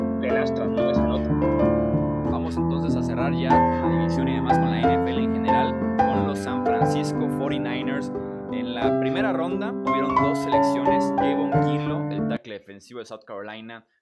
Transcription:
0.00 0.92 F2 medium
0.00 0.63 A3 soft
0.00 0.28 F4 soft
0.00 0.27 C5 medium
0.29 0.94 C3 soft
0.29 0.76 A4 medium
0.29 0.81 E5 medium
0.64 0.96 A3 soft
0.77 1.41 F4 medium
0.77 1.46 D5 medium
0.96 2.21 D2 medium
1.29 1.92 D3 medium
1.42 1.59 E4 medium
1.42 1.60 C5 medium
1.59 2.24 A2 soft
1.59 2.22 F4 medium
1.59 2.20 D5 medium
1.93 2.24 D3 soft
2.25 3.47 E2 medium
2.57 3.17 E3 medium
2.88 3.49 B2 soft
3.18 3.50 E3 soft
3.50 4.78 E2 medium
3.50 4.14 C5 medium
3.50 4.12 A5 medium
3.83 4.48 E3 medium
4.16 4.80 C3 medium
4.50 4.82 E3 medium
4.50 4.81 B4 medium
4.50 4.83 G5 medium
4.83 6.10 F2 medium
4.83 5.45 A4 medium
4.83 5.50 F5 medium
5.16 5.80 A3 medium
5.48 6.12 C3 soft
5.48 5.94 C5 medium
5.48 5.99 A5 medium
5.82 6.13 A3 medium
5.99 6.61 B4 medium
5.99 6.67 G5 medium
6.13 8.78 G2 medium
6.47 7.13 B3 medium
6.66 6.81 A4 medium
6.66 6.80 F5 medium
6.81 8.11 D3 soft
6.81 7.44 B4 medium
6.81 7.44 G5 medium
7.15 7.80 B3 soft
7.48 8.79 D4 soft
7.81 8.47 B3 soft
8.15 8.80 G4 soft
8.49 8.81 B3 soft
8.82 10.14 C3 medium
8.82 9.47 G4 medium
8.82 9.46 E5 medium
9.18 9.84 C4 medium
9.51 10.17 G3 soft
9.85 10.18 C4 soft
9.85 10.11 E5 medium
9.85 10.11 C6 medium
10.09 10.18 C#6 medium
10.16 11.50 C#3 medium
10.16 10.50 E5 medium
10.16 10.53 B5 medium
10.52 11.20 C#4 medium
10.52 10.85 C#5 medium
10.52 10.84 A5 medium
10.85 11.51 G3 soft
10.85 11.18 C#5 medium
10.85 11.21 A5 medium
11.18 11.53 C#4 soft
11.18 11.51 B4 medium
11.18 11.50 G5 medium
11.52 12.37 D3 medium
11.52 12.37 A4 medium
11.52 12.37 F5 medium
11.86 12.37 D4 medium
12.18 12.37 A3 soft

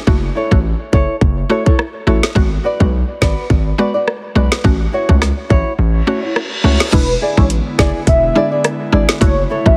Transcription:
0.07 0.30 F#1 loud
0.07 0.21 A3 loud
0.07 0.21 E4 medium
0.07 0.21 F#4 loud
0.07 kick loud
0.35 0.57 E4 medium
0.35 0.58 A4 medium
0.35 0.58 C#5 medium
0.51 0.74 A1 medium
0.51 0.62 A3 medium
0.51 0.62 E4 medium
0.51 0.63 F#4 medium
0.51 kick medium
0.92 1.06 F#1 medium
0.92 1.14 E4 medium
0.92 1.15 A4 medium
0.92 1.15 C#5 loud
0.92 kick loud
1.21 1.44 F#1 loud
1.21 kick medium
1.49 1.64 A3 medium
1.49 1.66 E4 medium
1.49 1.64 E4 medium
1.49 1.64 F#4 medium
1.49 1.65 A4 medium
1.49 1.64 C#5 medium
1.66 1.82 E4 medium
1.66 1.81 A4 medium
1.66 1.81 C#5 medium
1.66 kick loud
1.79 cross-stick medium
2.07 2.20 A1 loud
2.07 2.21 A3 medium
2.07 2.29 E4 medium
2.07 2.21 E4 medium
2.07 2.21 F#4 medium
2.07 2.29 A4 medium
2.07 2.30 C#5 loud
2.23 snare loud
2.35 2.59 G#1 loud
2.35 2.49 G#3 medium
2.35 2.49 B3 medium
2.35 2.50 F#4 loud
2.35 kick loud
2.64 2.86 F#4 medium
2.64 2.86 B4 medium
2.64 2.87 D5 loud
2.80 3.03 B1 medium
2.80 2.91 G#3 medium
2.80 2.91 B3 medium
2.80 2.91 F#4 medium
2.80 kick medium
3.21 3.34 G#1 loud
3.21 3.43 F#4 medium
3.21 3.43 B4 medium
3.21 3.44 D5 loud
3.21 kick loud
3.21 snare loud
3.50 3.73 G#1 loud
3.50 kick medium
3.78 3.92 G#3 medium
3.78 3.92 B3 medium
3.78 3.95 F#4 medium
3.78 3.93 F#4 medium
3.78 3.94 B4 medium
3.78 3.93 D5 medium
3.94 4.10 F#4 medium
3.94 4.10 B4 medium
3.94 4.09 D5 medium
4.08 cross-stick medium
4.35 4.49 B1 medium
4.35 4.49 G#3 medium
4.35 4.50 B3 medium
4.35 4.57 F#4 medium
4.35 4.50 F#4 medium
4.35 4.58 B4 medium
4.35 4.58 D5 medium
4.52 snare loud
4.64 4.87 A1 loud
4.64 4.78 A3 medium
4.64 4.78 C#4 medium
4.64 4.78 F#4 loud
4.64 kick loud
4.92 5.14 E4 medium
4.92 5.15 F#4 medium
4.92 5.15 C#5 medium
5.09 5.32 C#2 medium
5.09 5.20 A3 medium
5.09 5.20 C#4 medium
5.09 5.20 F#4 medium
5.09 kick medium
5.22 cross-stick medium
5.22 snare medium
5.49 5.63 A1 loud
5.49 5.71 E4 medium
5.49 5.72 F#4 medium
5.49 5.72 C#5 medium
5.49 kick medium
5.79 6.01 A1 loud
5.79 reverse cymbal medium
6.07 6.21 A3 medium
6.07 6.21 C#4 medium
6.07 6.23 E4 medium
6.07 6.22 F#4 medium
6.07 6.21 F#4 medium
6.07 6.21 C#5 medium
6.22 6.38 E4 soft
6.22 6.38 F#4 soft
6.22 6.38 C#5 medium
6.36 cross-stick medium
6.64 6.77 C#2 medium
6.64 6.78 A3 medium
6.64 6.78 C#4 medium
6.64 6.86 E4 medium
6.64 6.78 F#4 medium
6.64 6.86 F#4 medium
6.64 6.87 C#5 medium
6.80 snare loud
6.92 7.16 E1 loud
6.92 9.19 D3 medium
6.92 7.06 G#3 loud
6.92 9.19 G#3 medium
6.92 9.19 B3 medium
6.92 7.07 D4 medium
6.92 7.07 E4 loud
6.92 9.19 E4 medium
6.92 7.14 B4 loud
6.92 kick loud
6.92 closed hi-hat medium
6.92 crash loud
7.21 7.43 E4 medium
7.21 7.43 G#4 medium
7.21 7.44 D5 medium
7.37 7.60 A1 medium
7.37 7.48 G#3 medium
7.37 7.48 D4 medium
7.37 7.49 E4 medium
7.37 7.47 C#5 medium
7.37 kick medium
7.50 closed hi-hat medium
7.78 7.91 F#1 medium
7.78 8.00 E4 medium
7.78 8.01 G#4 loud
7.78 7.90 D5 medium
7.78 8.01 D5 loud
7.78 kick loud
7.78 snare loud
8.07 8.30 E1 loud
8.07 8.49 E5 loud
8.07 kick medium
8.07 closed hi-hat medium
8.35 8.49 G#3 medium
8.35 8.50 D4 medium
8.35 8.52 E4 loud
8.35 8.50 E4 medium
8.35 8.51 G#4 medium
8.35 8.50 D5 loud
8.51 8.67 E4 medium
8.51 8.67 G#4 medium
8.51 8.66 D5 medium
8.64 cross-stick loud
8.64 closed hi-hat medium
8.92 9.06 G#1 medium
8.92 9.07 G#3 medium
8.92 9.07 D4 medium
8.92 9.14 E4 medium
8.92 9.07 E4 medium
8.92 9.15 G#4 medium
8.92 9.15 D5 medium
9.09 snare loud
9.21 9.44 F#1 loud
9.21 9.76 C#3 medium
9.21 9.76 F#3 medium
9.21 9.35 A3 loud
9.21 9.76 A3 medium
9.21 9.35 E4 medium
9.21 9.76 E4 medium
9.21 9.35 F#4 loud
9.21 9.42 C#5 loud
9.21 kick loud
9.21 closed hi-hat medium
9.50 9.72 E4 medium
9.50 9.72 A4 medium
9.50 9.72 C#5 loud
9.66 9.76 A1 medium
9.66 9.76 A3 medium
9.66 9.76 E4 medium
9.66 9.76 F#4 medium
9.66 9.75 E5 medium
9.66 kick medium

